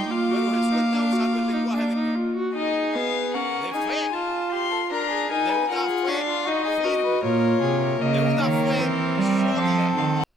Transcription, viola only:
0, 0, Header, 1, 2, 480
1, 0, Start_track
1, 0, Key_signature, -6, "minor"
1, 0, Tempo, 814111
1, 60, Time_signature, 3, 2, 24, 8
1, 1499, Tempo, 792602
1, 2459, Tempo, 778210
1, 6227, End_track
2, 0, Start_track
2, 0, Title_t, "Viola"
2, 0, Program_c, 0, 41
2, 0, Note_on_c, 0, 63, 60
2, 60, Note_on_c, 0, 65, 64
2, 69, Note_off_c, 0, 63, 0
2, 183, Note_on_c, 0, 66, 58
2, 192, Note_off_c, 0, 65, 0
2, 300, Note_off_c, 0, 66, 0
2, 304, Note_on_c, 0, 65, 60
2, 419, Note_off_c, 0, 65, 0
2, 423, Note_on_c, 0, 63, 54
2, 470, Note_off_c, 0, 63, 0
2, 542, Note_on_c, 0, 62, 57
2, 662, Note_on_c, 0, 66, 52
2, 671, Note_off_c, 0, 62, 0
2, 784, Note_on_c, 0, 65, 60
2, 793, Note_off_c, 0, 66, 0
2, 899, Note_off_c, 0, 65, 0
2, 903, Note_on_c, 0, 63, 58
2, 950, Note_off_c, 0, 63, 0
2, 1026, Note_on_c, 0, 62, 55
2, 1140, Note_off_c, 0, 62, 0
2, 1148, Note_on_c, 0, 63, 51
2, 1268, Note_on_c, 0, 65, 52
2, 1277, Note_off_c, 0, 63, 0
2, 1384, Note_off_c, 0, 65, 0
2, 1389, Note_on_c, 0, 66, 54
2, 1501, Note_off_c, 0, 66, 0
2, 1509, Note_on_c, 0, 63, 71
2, 1747, Note_on_c, 0, 59, 64
2, 1756, Note_off_c, 0, 63, 0
2, 1986, Note_on_c, 0, 61, 67
2, 1995, Note_off_c, 0, 59, 0
2, 2221, Note_on_c, 0, 63, 61
2, 2230, Note_off_c, 0, 61, 0
2, 2454, Note_off_c, 0, 63, 0
2, 2458, Note_on_c, 0, 65, 64
2, 2942, Note_on_c, 0, 62, 69
2, 2951, Note_off_c, 0, 65, 0
2, 3182, Note_off_c, 0, 62, 0
2, 3186, Note_on_c, 0, 63, 66
2, 3419, Note_off_c, 0, 63, 0
2, 3428, Note_on_c, 0, 65, 65
2, 3663, Note_on_c, 0, 62, 75
2, 3672, Note_off_c, 0, 65, 0
2, 3902, Note_on_c, 0, 63, 70
2, 3911, Note_off_c, 0, 62, 0
2, 4135, Note_on_c, 0, 66, 67
2, 4144, Note_off_c, 0, 63, 0
2, 4370, Note_off_c, 0, 66, 0
2, 4374, Note_on_c, 0, 65, 75
2, 4843, Note_off_c, 0, 65, 0
2, 4851, Note_on_c, 0, 58, 72
2, 5323, Note_off_c, 0, 58, 0
2, 5330, Note_on_c, 0, 60, 76
2, 6227, Note_off_c, 0, 60, 0
2, 6227, End_track
0, 0, End_of_file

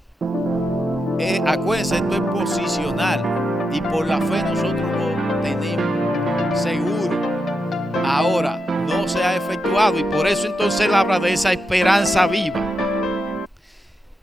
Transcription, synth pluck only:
0, 0, Header, 1, 2, 480
1, 0, Start_track
1, 0, Key_signature, -1, "major"
1, 0, Tempo, 483871
1, 213, Time_signature, 4, 2, 24, 8
1, 13356, End_track
2, 0, Start_track
2, 0, Title_t, "Synth pluck"
2, 0, Program_c, 0, 84
2, 335, Note_on_c, 0, 74, 87
2, 341, Note_on_c, 0, 62, 65
2, 420, Note_off_c, 0, 74, 0
2, 425, Note_off_c, 0, 62, 0
2, 570, Note_on_c, 0, 76, 79
2, 579, Note_on_c, 0, 64, 59
2, 657, Note_off_c, 0, 76, 0
2, 663, Note_off_c, 0, 64, 0
2, 691, Note_on_c, 0, 74, 66
2, 698, Note_on_c, 0, 62, 54
2, 778, Note_off_c, 0, 74, 0
2, 783, Note_off_c, 0, 62, 0
2, 1053, Note_on_c, 0, 74, 70
2, 1060, Note_on_c, 0, 62, 54
2, 1139, Note_off_c, 0, 74, 0
2, 1144, Note_off_c, 0, 62, 0
2, 1414, Note_on_c, 0, 72, 83
2, 1422, Note_on_c, 0, 60, 62
2, 1586, Note_off_c, 0, 72, 0
2, 1591, Note_off_c, 0, 60, 0
2, 2254, Note_on_c, 0, 74, 77
2, 2260, Note_on_c, 0, 62, 59
2, 2340, Note_off_c, 0, 74, 0
2, 2344, Note_off_c, 0, 62, 0
2, 2496, Note_on_c, 0, 77, 83
2, 2504, Note_on_c, 0, 65, 62
2, 2581, Note_off_c, 0, 77, 0
2, 2586, Note_off_c, 0, 65, 0
2, 2615, Note_on_c, 0, 74, 82
2, 2623, Note_on_c, 0, 62, 66
2, 2700, Note_off_c, 0, 74, 0
2, 2706, Note_off_c, 0, 62, 0
2, 2974, Note_on_c, 0, 74, 71
2, 2984, Note_on_c, 0, 62, 54
2, 3060, Note_off_c, 0, 74, 0
2, 3066, Note_off_c, 0, 62, 0
2, 3337, Note_on_c, 0, 72, 82
2, 3344, Note_on_c, 0, 60, 64
2, 3508, Note_off_c, 0, 72, 0
2, 3512, Note_off_c, 0, 60, 0
2, 3573, Note_on_c, 0, 74, 77
2, 3581, Note_on_c, 0, 62, 60
2, 3659, Note_off_c, 0, 74, 0
2, 3664, Note_off_c, 0, 62, 0
2, 3813, Note_on_c, 0, 77, 81
2, 3821, Note_on_c, 0, 65, 64
2, 3899, Note_off_c, 0, 77, 0
2, 3905, Note_off_c, 0, 65, 0
2, 4174, Note_on_c, 0, 74, 90
2, 4181, Note_on_c, 0, 62, 66
2, 4260, Note_off_c, 0, 74, 0
2, 4264, Note_off_c, 0, 62, 0
2, 4415, Note_on_c, 0, 76, 75
2, 4424, Note_on_c, 0, 64, 60
2, 4500, Note_off_c, 0, 76, 0
2, 4506, Note_off_c, 0, 64, 0
2, 4536, Note_on_c, 0, 74, 69
2, 4544, Note_on_c, 0, 62, 52
2, 4621, Note_off_c, 0, 74, 0
2, 4626, Note_off_c, 0, 62, 0
2, 4894, Note_on_c, 0, 74, 69
2, 4904, Note_on_c, 0, 62, 57
2, 4980, Note_off_c, 0, 74, 0
2, 4986, Note_off_c, 0, 62, 0
2, 5254, Note_on_c, 0, 72, 81
2, 5261, Note_on_c, 0, 60, 62
2, 5426, Note_off_c, 0, 72, 0
2, 5430, Note_off_c, 0, 60, 0
2, 6094, Note_on_c, 0, 74, 75
2, 6103, Note_on_c, 0, 62, 59
2, 6180, Note_off_c, 0, 74, 0
2, 6185, Note_off_c, 0, 62, 0
2, 6332, Note_on_c, 0, 77, 83
2, 6341, Note_on_c, 0, 65, 65
2, 6418, Note_off_c, 0, 77, 0
2, 6424, Note_off_c, 0, 65, 0
2, 6455, Note_on_c, 0, 74, 78
2, 6464, Note_on_c, 0, 62, 63
2, 6541, Note_off_c, 0, 74, 0
2, 6546, Note_off_c, 0, 62, 0
2, 6813, Note_on_c, 0, 74, 70
2, 6821, Note_on_c, 0, 62, 57
2, 6899, Note_off_c, 0, 74, 0
2, 6905, Note_off_c, 0, 62, 0
2, 7174, Note_on_c, 0, 72, 82
2, 7183, Note_on_c, 0, 60, 64
2, 7346, Note_off_c, 0, 72, 0
2, 7352, Note_off_c, 0, 60, 0
2, 7413, Note_on_c, 0, 74, 77
2, 7421, Note_on_c, 0, 62, 60
2, 7499, Note_off_c, 0, 74, 0
2, 7504, Note_off_c, 0, 62, 0
2, 7656, Note_on_c, 0, 77, 82
2, 7664, Note_on_c, 0, 65, 65
2, 7741, Note_off_c, 0, 77, 0
2, 7746, Note_off_c, 0, 65, 0
2, 13356, End_track
0, 0, End_of_file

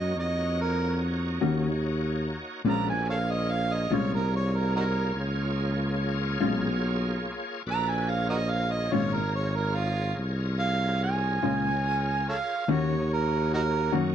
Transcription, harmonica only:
0, 0, Header, 1, 2, 480
1, 0, Start_track
1, 0, Key_signature, -5, "minor"
1, 0, Tempo, 835073
1, 1532, Time_signature, 12, 3, 24, 8
1, 8128, End_track
2, 0, Start_track
2, 0, Title_t, "Harmonica"
2, 0, Program_c, 0, 22
2, 0, Note_on_c, 0, 75, 84
2, 96, Note_off_c, 0, 75, 0
2, 110, Note_on_c, 0, 75, 82
2, 334, Note_off_c, 0, 75, 0
2, 351, Note_on_c, 0, 70, 84
2, 575, Note_off_c, 0, 70, 0
2, 1548, Note_on_c, 0, 82, 108
2, 1652, Note_off_c, 0, 82, 0
2, 1664, Note_on_c, 0, 80, 85
2, 1770, Note_off_c, 0, 80, 0
2, 1781, Note_on_c, 0, 69, 55
2, 1781, Note_on_c, 0, 73, 55
2, 1781, Note_on_c, 0, 77, 79
2, 1816, Note_off_c, 0, 73, 0
2, 1822, Note_off_c, 0, 69, 0
2, 1902, Note_on_c, 0, 75, 89
2, 1911, Note_off_c, 0, 77, 0
2, 2018, Note_on_c, 0, 77, 88
2, 2027, Note_off_c, 0, 75, 0
2, 2144, Note_on_c, 0, 75, 83
2, 2152, Note_off_c, 0, 77, 0
2, 2264, Note_on_c, 0, 73, 77
2, 2273, Note_off_c, 0, 75, 0
2, 2370, Note_off_c, 0, 73, 0
2, 2382, Note_on_c, 0, 70, 77
2, 2489, Note_off_c, 0, 70, 0
2, 2507, Note_on_c, 0, 73, 77
2, 2623, Note_on_c, 0, 70, 71
2, 2632, Note_off_c, 0, 73, 0
2, 2730, Note_off_c, 0, 70, 0
2, 2736, Note_on_c, 0, 63, 62
2, 2736, Note_on_c, 0, 66, 62
2, 2736, Note_on_c, 0, 70, 89
2, 2781, Note_off_c, 0, 63, 0
2, 2781, Note_off_c, 0, 66, 0
2, 2967, Note_off_c, 0, 70, 0
2, 4429, Note_on_c, 0, 82, 104
2, 4541, Note_on_c, 0, 80, 90
2, 4549, Note_off_c, 0, 82, 0
2, 4655, Note_on_c, 0, 77, 76
2, 4664, Note_off_c, 0, 80, 0
2, 4766, Note_off_c, 0, 77, 0
2, 4769, Note_on_c, 0, 66, 59
2, 4769, Note_on_c, 0, 70, 59
2, 4769, Note_on_c, 0, 75, 84
2, 4807, Note_off_c, 0, 70, 0
2, 4818, Note_off_c, 0, 66, 0
2, 4890, Note_on_c, 0, 77, 88
2, 4899, Note_off_c, 0, 75, 0
2, 5007, Note_on_c, 0, 75, 80
2, 5016, Note_off_c, 0, 77, 0
2, 5132, Note_on_c, 0, 73, 81
2, 5141, Note_off_c, 0, 75, 0
2, 5252, Note_on_c, 0, 70, 83
2, 5260, Note_off_c, 0, 73, 0
2, 5364, Note_off_c, 0, 70, 0
2, 5376, Note_on_c, 0, 73, 80
2, 5491, Note_on_c, 0, 70, 76
2, 5500, Note_off_c, 0, 73, 0
2, 5609, Note_on_c, 0, 65, 90
2, 5617, Note_off_c, 0, 70, 0
2, 5844, Note_off_c, 0, 65, 0
2, 6088, Note_on_c, 0, 77, 98
2, 6324, Note_off_c, 0, 77, 0
2, 6345, Note_on_c, 0, 80, 104
2, 7038, Note_off_c, 0, 80, 0
2, 7063, Note_on_c, 0, 69, 60
2, 7063, Note_on_c, 0, 73, 60
2, 7063, Note_on_c, 0, 77, 85
2, 7105, Note_off_c, 0, 73, 0
2, 7109, Note_off_c, 0, 69, 0
2, 7300, Note_on_c, 0, 73, 83
2, 7309, Note_off_c, 0, 77, 0
2, 7530, Note_off_c, 0, 73, 0
2, 7547, Note_on_c, 0, 70, 92
2, 7774, Note_off_c, 0, 70, 0
2, 7782, Note_on_c, 0, 63, 75
2, 7782, Note_on_c, 0, 66, 75
2, 7782, Note_on_c, 0, 70, 108
2, 7819, Note_off_c, 0, 63, 0
2, 7833, Note_off_c, 0, 66, 0
2, 8011, Note_off_c, 0, 70, 0
2, 8128, End_track
0, 0, End_of_file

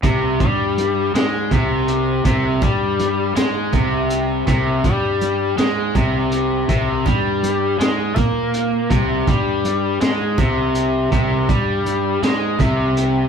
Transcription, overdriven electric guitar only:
0, 0, Header, 1, 2, 480
1, 0, Start_track
1, 0, Tempo, 738916
1, 22, Time_signature, 6, 3, 24, 8
1, 8631, End_track
2, 0, Start_track
2, 0, Title_t, "Overdriven electric guitar"
2, 0, Program_c, 0, 29
2, 27, Note_on_c, 0, 48, 110
2, 257, Note_off_c, 0, 48, 0
2, 264, Note_on_c, 0, 55, 92
2, 736, Note_off_c, 0, 55, 0
2, 745, Note_on_c, 0, 56, 99
2, 977, Note_off_c, 0, 56, 0
2, 988, Note_on_c, 0, 48, 106
2, 1455, Note_off_c, 0, 48, 0
2, 1463, Note_on_c, 0, 48, 110
2, 1696, Note_off_c, 0, 48, 0
2, 1705, Note_on_c, 0, 55, 89
2, 2177, Note_off_c, 0, 55, 0
2, 2182, Note_on_c, 0, 56, 100
2, 2416, Note_off_c, 0, 56, 0
2, 2425, Note_on_c, 0, 48, 97
2, 2898, Note_off_c, 0, 48, 0
2, 2907, Note_on_c, 0, 48, 98
2, 3138, Note_off_c, 0, 48, 0
2, 3148, Note_on_c, 0, 55, 91
2, 3619, Note_off_c, 0, 55, 0
2, 3622, Note_on_c, 0, 56, 107
2, 3856, Note_off_c, 0, 56, 0
2, 3864, Note_on_c, 0, 48, 107
2, 4337, Note_off_c, 0, 48, 0
2, 4345, Note_on_c, 0, 48, 104
2, 4577, Note_off_c, 0, 48, 0
2, 4582, Note_on_c, 0, 55, 95
2, 5056, Note_off_c, 0, 55, 0
2, 5064, Note_on_c, 0, 56, 110
2, 5305, Note_off_c, 0, 56, 0
2, 5305, Note_on_c, 0, 58, 102
2, 5778, Note_off_c, 0, 58, 0
2, 5782, Note_on_c, 0, 48, 104
2, 6016, Note_off_c, 0, 48, 0
2, 6028, Note_on_c, 0, 55, 95
2, 6499, Note_off_c, 0, 55, 0
2, 6505, Note_on_c, 0, 56, 101
2, 6738, Note_off_c, 0, 56, 0
2, 6747, Note_on_c, 0, 48, 97
2, 7219, Note_off_c, 0, 48, 0
2, 7227, Note_on_c, 0, 48, 97
2, 7459, Note_off_c, 0, 48, 0
2, 7464, Note_on_c, 0, 55, 89
2, 7937, Note_off_c, 0, 55, 0
2, 7947, Note_on_c, 0, 56, 102
2, 8179, Note_off_c, 0, 56, 0
2, 8186, Note_on_c, 0, 48, 113
2, 8631, Note_off_c, 0, 48, 0
2, 8631, End_track
0, 0, End_of_file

